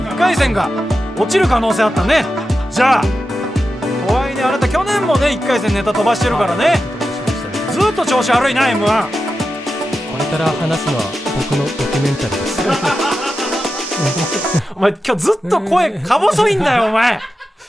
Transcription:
Already playing: A2 A3 D4 E4, riser
0.11 A3 D4 E4 D5, muted clean electric guitar stroke, closed hi-hat
0.25 E4
0.37 A3 D4 E4 F#4 D5, kick, snare, closed hi-hat
0.64 A3 D4 E4 D5, muted clean electric guitar stroke, closed hi-hat
0.78 E4
0.90 A3 D4 F#4 D5, kick, snare, closed hi-hat
1.17 A3 D4 F#4 D5, muted clean electric guitar stroke, closed hi-hat
1.31 D4
1.43 A3 D4 F#4 C#5, kick, snare, closed hi-hat
1.70 A3 D4 E4 F#4 C#5, closed hi-hat
1.96 A3 D4 F#4 D5, kick, snare, closed hi-hat
2.11 muted clean electric guitar stroke
2.23 A3 D4 F#4 D5, closed hi-hat
2.37 E4
2.50 A3 D4 F#4 D5 A5, kick, snare, closed hi-hat
2.76 A3 D4 F#4 D5 F#5, closed hi-hat
3.03 B2 G3 A3 B3 D4 G4 A4 B4, kick, snare, closed hi-hat
3.29 B2 A3 D4 G4 B4, muted clean electric guitar stroke, open hi-hat
3.44 B3
3.55 B2 A3 D4 G4 D5, kick, snare, closed hi-hat
3.82 B2 A3 D4 G4 B4, open hi-hat
4.09 B2 A3 D4 F#4 G4 B4, kick, snare, closed hi-hat
4.35 B2 A3 D4 G4 B4, muted clean electric guitar stroke, open hi-hat
4.50 E4
4.62 B2 A3 D4 F#4 G4 B4, kick, snare, closed hi-hat
4.88 B2 A3 D4 G4 A4, muted clean electric guitar stroke, open hi-hat
5.03 E4
5.15 B3 D4 F#4 D5, kick, snare, closed hi-hat
5.41 B3 D4 F#4 D5, muted clean electric guitar stroke, open hi-hat
5.56 D4
5.68 B3 D4 F#4 D5, kick, snare, closed hi-hat
5.94 B3 D4 E4 F#4 D5, open hi-hat
6.21 B3 D4 F#4 D5, kick, snare, closed hi-hat
6.36 muted clean electric guitar stroke
6.47 B3 D4 F#4 D5, open hi-hat
6.62 E4
6.74 B3 D4 F#4 D5, kick, snare, closed hi-hat
7.00 B3 D4 F#4 D5, snare, open hi-hat
7.27 A2 A3 D4 E4 D5, kick, snare, closed hi-hat, shaker
7.42 shaker
7.54 A3 D4 E4 D5, muted clean electric guitar stroke, snare, open hi-hat, shaker
7.68 B3, shaker
7.80 A3 D4 E4 D5, kick, snare, closed hi-hat, tambourine, shaker
7.95 shaker
8.07 A3 D4 E4 D5, snare, open hi-hat, shaker
8.21 shaker
8.33 A3 D4 E4 F#4 D5, kick, snare, closed hi-hat, shaker
8.48 shaker
8.60 A3 D4 E4 E5, muted clean electric guitar stroke, snare, open hi-hat, shaker
8.74 E4, shaker
8.87 A3 D4 E4 F#4 D5, kick, snare, closed hi-hat, tambourine, shaker
9.01 shaker
9.13 A3 D4 E4 F#4, muted clean electric guitar stroke, snare, open hi-hat, shaker
9.27 E4, shaker
9.40 A3 D4 F#4 D5, kick, snare, closed hi-hat, shaker
9.54 shaker
9.66 A3 D4 F#4 D5, muted clean electric guitar stroke, snare, open hi-hat, shaker
9.81 D4, shaker
9.93 A3 D4 F#4 B4, kick, snare, closed hi-hat, tambourine, shaker
10.07 shaker
10.19 A3 D4 E4 F#4 D5, snare, open hi-hat, shaker
10.34 shaker
10.46 A3 D4 F#4 D5, kick, snare, closed hi-hat, shaker
10.60 muted clean electric guitar stroke, shaker
10.72 A3 D4 F#4 D5, snare, open hi-hat, shaker
10.87 E4, snare, shaker
10.99 A3 D4 F#4 D5, kick, snare, closed hi-hat, tambourine, shaker
11.13 snare, shaker
11.25 A3 D4 F#4 A4, snare, open hi-hat, shaker
11.40 snare, shaker
11.52 B2 G3 A3 D4 G4 A4 B4 D5, kick, snare, closed hi-hat, shaker
11.67 snare, shaker
11.79 B2 A3 D4 G4 B4, muted clean electric guitar stroke, snare, open hi-hat, shaker
11.93 B3, snare, shaker
12.05 B2 A3 D4 G4 C#5, kick, snare, closed hi-hat, tambourine, shaker
12.19 snare, shaker
12.32 B2 A3 D4 G4 B4, snare, open hi-hat, shaker
12.46 snare, shaker
12.58 B2 A3 D4 F#4 G4 C#5, kick, snare, closed hi-hat, shaker
12.72 snare, shaker
12.85 B2 A3 D4 G4 B4, muted clean electric guitar stroke, snare, open hi-hat, shaker
12.99 E4, snare, shaker
13.11 B2 A3 D4 F#4 G4 B4, kick, snare, closed hi-hat, tambourine, shaker
13.26 snare, shaker
13.38 B2 A3 D4 G4 B4, muted clean electric guitar stroke, snare, open hi-hat, shaker
13.52 E4, snare, shaker
13.64 B3 D4 F#4 D5, kick, snare, closed hi-hat, shaker
13.79 snare, shaker
13.91 B3 D4 F#4 D5, muted clean electric guitar stroke, snare, open hi-hat, shaker
14.05 D4, snare, shaker
14.17 B3 D4 F#4 D5, snare, closed hi-hat, tambourine, shaker
14.32 snare, shaker
14.44 B3 D4 E4 F#4 C#5, open hi-hat, shaker

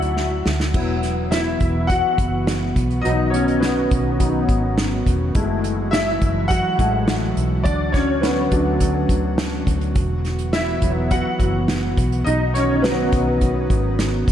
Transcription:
Already playing: D2 F#3 A3 D4 E4 F#4 D5 E5 F#5
0.02 closed hi-hat
0.17 snare
0.46 D2, snare
0.60 snare
0.74 E3 F#3 B3 E4 F#4, kick, crash
1.03 snare, closed hi-hat
1.31 E4 E5, snare, closed hi-hat
1.60 E1, kick, closed hi-hat
1.87 F#4 F#5, kick, closed hi-hat
2.18 F#1, kick, closed hi-hat
2.47 snare, closed hi-hat
2.75 B1 D#3, kick, closed hi-hat
2.90 closed hi-hat
3.01 B1 F#3 B3 D#4 D#5, closed hi-hat
3.30 C#4 C#5, closed hi-hat
3.48 closed hi-hat
3.60 B3 B4, snare, closed hi-hat
3.91 B1, kick, closed hi-hat
4.19 F#3 B3 D#4, kick, closed hi-hat
4.49 G#1, kick, closed hi-hat
4.78 snare, closed hi-hat
5.06 E1, kick, closed hi-hat
5.35 F#1 E3 F#3 G#3 A3 E4, kick, closed hi-hat
5.64 closed hi-hat
5.91 E4 E5, snare, closed hi-hat
6.21 F#1, kick, closed hi-hat
6.48 F#4 F#5, kick, closed hi-hat
6.79 A1 G#3 A3 E4, kick, closed hi-hat
7.08 snare, closed hi-hat
7.37 B1, closed hi-hat
7.64 D2 D3 D4 D5, kick, closed hi-hat
7.92 C#4 C#5, kick, snare, closed hi-hat
8.21 B3 B4, snare, closed hi-hat
8.51 D2 F#3 A3 D4, kick, closed hi-hat
8.80 kick, closed hi-hat
9.09 D2, kick, closed hi-hat
9.38 snare, closed hi-hat
9.67 D2, kick, closed hi-hat
9.81 closed hi-hat
9.95 E1 E3 B3, kick, closed hi-hat
10.25 snare, closed hi-hat
10.39 closed hi-hat
10.53 E4 E5, snare, closed hi-hat
10.82 E1 F#3 B3 E4, kick, closed hi-hat
11.11 F#4 F#5, kick, closed hi-hat
11.39 F#1, kick, closed hi-hat
11.68 snare, closed hi-hat
11.97 B1 D#3 B3, kick, closed hi-hat
12.12 closed hi-hat
12.24 B1 D#4 D#5, closed hi-hat
12.54 C#4 C#5, snare, closed hi-hat
12.82 F#3 B3 D#4 B4, snare, closed hi-hat
13.12 B1, kick, closed hi-hat
13.41 kick, closed hi-hat
13.70 G#1, kick, closed hi-hat
13.99 snare, closed hi-hat
14.28 E1, kick, closed hi-hat

